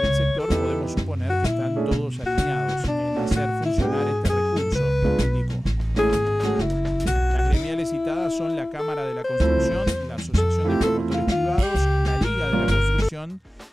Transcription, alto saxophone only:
Already playing: C#5
0.39 A4
1.30 F#4
1.46 E4
2.26 F#4
2.88 D4
3.36 F#4
3.65 E4
3.82 G#4
4.29 G#4
4.58 A4
4.75 B4
5.99 G#4
6.61 E4
7.07 F#4
7.38 F#4
7.54 E4
8.79 A4
9.24 C5
10.38 A4
10.69 G4
10.84 A4
11.14 F4
11.32 F4
11.62 G4
12.08 G4
12.24 A#4
12.71 A#4
13.02 A4

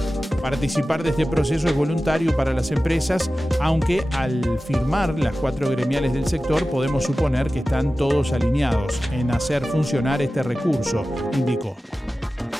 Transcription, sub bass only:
Already playing: G1
0.32 G1
1.06 F1
1.54 G1
1.98 F1
2.29 C2
2.77 C2
3.20 D#2
3.51 C2
3.99 C2
4.43 A#1
4.74 G1
5.22 G1
5.96 F1
6.44 G1
6.88 F1
7.18 C2
7.66 C2
8.10 D#2
8.41 C2
8.89 C2
9.33 A#1

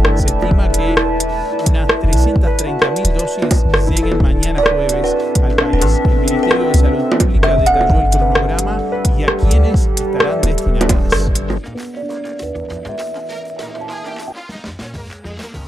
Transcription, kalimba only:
4.58 D5
5.04 B4
5.73 B4
5.82 A4
6.43 B4
6.51 B4
7.44 E5
7.66 F#5
11.97 D5
12.43 B4
12.89 E5
13.81 A5
14.28 G5

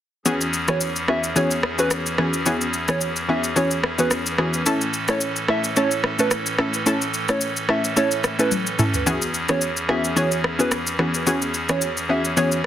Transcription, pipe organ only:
0.25 E2 E3 C#4 G#4
4.66 A2 A4
9.06 E2 G#4

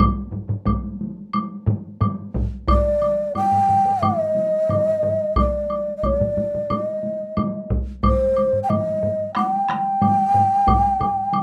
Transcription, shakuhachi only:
2.69 D5
3.36 G5
4.04 D#5
5.39 D5
5.97 D#5
6.05 C#5
6.18 D5
6.72 D#5
8.04 C5
8.63 G5
8.70 D#5
9.35 F#5
9.53 G5

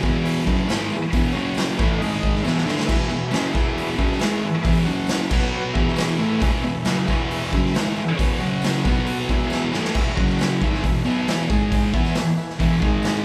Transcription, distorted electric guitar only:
0.03 E2 B2 E3
0.46 F#2 C#3 F#3
0.68 G#2 D#3 G#3
0.91 muted distorted electric guitar stroke
1.13 E2 B2 E3
1.35 F#2 C#3 F#3
1.79 A2 E3 A3
2.01 G#2 D#3 G#3
2.44 E2 B2 E3
2.66 D3 A3 D4
2.87 E2 B2 E3
3.11 E2 B2
3.32 F#2 C#3 F#3
3.54 E2 B2 E3
3.97 F#2 C#3 F#3
4.20 G#2 D#3 G#3
4.44 muted distorted electric guitar stroke
4.65 E2 B2 E3
4.87 F#2 C#3 F#3
5.31 B2 F#3 B3
5.75 E2 B2 E3
6.19 A2 E3 A3
6.41 E2 B2 E3
6.64 E2 B2
6.86 F#2 C#3 F#3
7.09 E2 B2 E3
7.53 F#2 C#3 F#3
7.76 G#2 D#3 G#3
7.98 muted distorted electric guitar stroke
8.19 E2 B2 E3
8.41 F#2 C#3 F#3
8.86 B2 F#3 B3
9.28 E2 B2 E3
9.73 A2 E3 A3
9.95 E2 B2 E3
10.17 F#2 C#3 F#3
10.63 G#2 D#3 G#3
10.84 E2 B2
11.05 B2 F#3 B3
11.28 E2 B2 E3
11.50 G#2 D#3 G#3
11.93 E3 B3 E4
12.59 E2 B2 E3
12.82 G#2 D#3 G#3

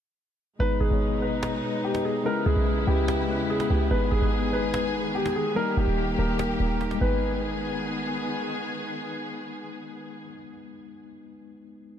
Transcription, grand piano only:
0.60 B4
0.80 G#4
1.22 B4
1.84 G4
2.05 G#4
2.26 A#4
2.46 G#4
2.87 G4
3.50 G#4
3.70 G4
3.91 B4
4.11 G#4
4.53 B4
5.15 G4
5.36 G#4
5.56 A#4
5.77 G4
6.19 A#4
7.01 B4

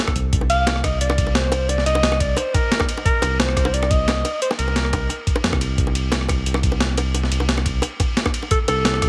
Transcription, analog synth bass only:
0.16 C2
0.33 C2
0.84 C2
1.01 C2
1.86 C2
2.20 C2
3.23 C2
3.57 C2
3.74 C2
4.59 C2
4.93 C2
5.44 F2
5.53 C2
5.78 C2
6.29 C2
6.46 C2
7.31 C2
7.66 C2
8.68 C2
9.02 C2

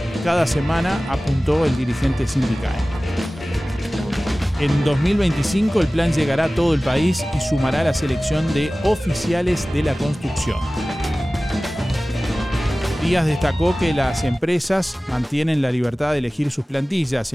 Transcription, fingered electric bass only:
0.00 A#2
0.13 A2
0.37 A#2
0.51 G1
0.90 C2
1.14 E2
1.27 F2
1.52 E2
1.66 C2
1.90 B1
2.04 G1
2.42 B1
2.65 D2
2.79 E2
3.03 F2
3.17 E2
3.41 F2
3.54 G1
3.92 C2
4.16 E2
4.30 F2
4.54 E2
4.68 C2
4.93 B1
5.05 C2
5.44 E2
5.68 G2
5.81 A2
6.06 A#2
6.19 A2
6.44 A#2
6.57 C2
6.95 F2
7.19 A2
7.33 A#2
7.58 A2
7.72 F2
7.95 E2
8.09 C2
8.47 E2
8.71 G2
8.85 A2
9.09 A#2
9.23 A2
9.47 G2
9.61 F1
10.00 A#1
10.24 D2
10.37 D#2
10.62 D2
10.76 A#1
11.00 D2
11.14 C2
11.52 E2
11.76 G2
11.90 A2
12.14 A#2
12.28 A2
12.52 A#2
12.66 G1
13.04 C2
13.28 E2
13.42 F2
13.66 E2
13.80 C2
14.04 B1
14.18 G1

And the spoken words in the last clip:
cada semana, apuntó el dirigente sindical. En 2025 el plan llegará a todo el país y sumará la selección de oficiales de la construcción. Díaz destacó que las empresas mantienen la libertad de elegir sus plantillas.